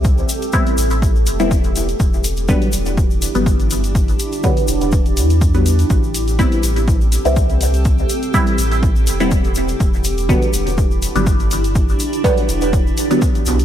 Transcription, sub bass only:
X:1
M:4/4
L:1/16
Q:"Swing 16ths" 1/4=123
K:Am
V:1 name="Sub bass" clef=bass
C,, z4 z A,,,4 E,,,4- E,,, z | E,,,4 z2 E,,,4 z G,,,4- G,,,- | G,,, z4 z E,,,4 E,,4- E,, z | A,,,4 z2 A,,,4 z C,,4- C,,- |
C,, z4 z A,,,4 E,,,4- E,,, z | E,,,4 z2 E,,,4 z G,,,4- G,,,- | G,,, z4 z E,,,3 z4 z B,,, z |]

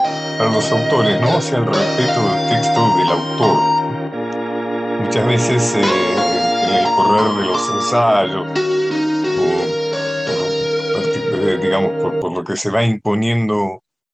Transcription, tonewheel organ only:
X:1
M:12/8
L:1/8
Q:3/8=59
K:Ebmix
V:1 name="Tonewheel organ"
[E,DFGB]12 | [B,,=DFAB]12 | [E,G,DBf]12 |]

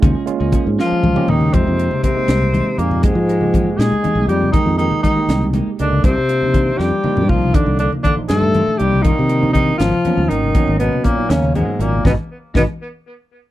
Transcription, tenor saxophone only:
X:1
M:6/8
L:1/8
Q:3/8=80
K:Fdor
V:1 name="Tenor saxophone"
z3 F2 E | C2 C3 B, | A,3 A2 G | E E E2 z D |
C3 G2 F | D D D =A2 G | E2 E F2 E- | E _C B, _D A, B, |
_C z C z3 |]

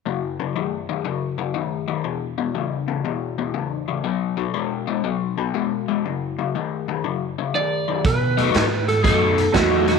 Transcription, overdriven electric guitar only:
X:1
M:4/4
L:1/8
Q:"Swing" 1/4=120
K:F#mix
V:1 name="Overdriven electric guitar" clef=bass
[F,,C,] [F,,C,] [F,,D,] [F,,D,] [F,,C,] [F,,C,] [F,,D,] [F,,D,] | [E,,B,,] [E,,B,,] [E,,C,] [E,,C,] [E,,B,,] [E,,B,,] [E,,C,] [E,,C,] | [B,,F,] [B,,F,] [B,,G,] [B,,G,] [B,,F,] [B,,F,] [B,,G,] [B,,G,] | [F,,C,] [F,,C,] [F,,D,] [F,,D,] [F,,C,] [F,,C,] [F,,D,] [F,,D,] |
[K:Bmix] z [B,,F,A,D] z2 [B,,F,A,D] z [B,,F,A,D] z |]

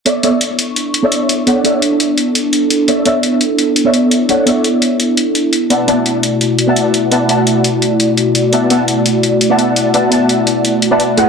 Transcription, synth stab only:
X:1
M:4/4
L:1/16
Q:1/4=170
K:Bm
V:1 name="Synth stab"
[B,Acde]2 [B,Acde] z8 [B,Acde]4- [B,Acde] | [B,Acdf]2 [B,Acde]12- [B,Acde]2 | [B,Acde]2 [B,Acde] z8 [B,Acde]4- [B,Acde] | [B,Acdf]2 [B,Acde]12- [B,Acde]2 |
[B,Bdefa]2 [B,Bdefa] z8 [B,Bdefa]4- [B,Bdefa] | [B,Bdefa]2 [B,Bdefa]12- [B,Bdefa]2 | [B,Bdefa]2 [B,Bdefa] z8 [B,Bdefa]4- [B,Bdefa] | [B,Bdefa]2 [B,Bdefa]8- [B,Bdefa] [B,Bdefa] z2 [A,E^GBf]2 |]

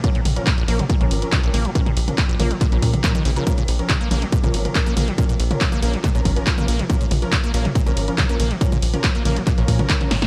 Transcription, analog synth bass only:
X:1
M:4/4
L:1/16
Q:1/4=140
K:Bbm
V:1 name="Analog synth bass" clef=bass
z2 B,,, z3 B,,, z2 B,,, A,,, z3 B,,, z | z2 B,,, z3 B,,, z2 B,,, B,, z3 B,,, z | z2 B,,, z3 B,,, z2 B,,, A,,, z3 B,,, z | z2 B,,, z3 B,,, z2 B,,, A,,, z3 B,,, z |
z2 B,,, z3 B,,, z2 B,,, A,,, z3 B,,, z | z2 B,,, z3 B,,, z2 B,,, B,, z3 A,,, z |]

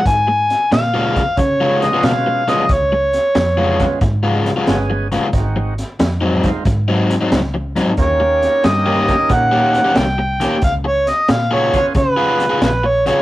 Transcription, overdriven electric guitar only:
X:1
M:4/4
L:1/16
Q:"Swing" 1/4=91
K:Db
V:1 name="Overdriven electric guitar"
z4 z [D,A,_CF] z3 [D,A,CF] z [D,A,CF] z2 [D,A,CF] z | z4 z [D,A,_CF] z3 [D,A,CF] z [D,A,CF] z2 [D,A,CF] z | z4 z [A,,G,CE] z3 [A,,G,CE] z [A,,G,CE] z2 [A,,G,CE] z | z4 z [E,B,D=G] z3 [E,B,DG] z [E,B,DG] z2 [E,B,DG] z |
z4 z [D,_CFA] z3 [D,CFA] z [D,CFA] z2 [D,CFA] z |]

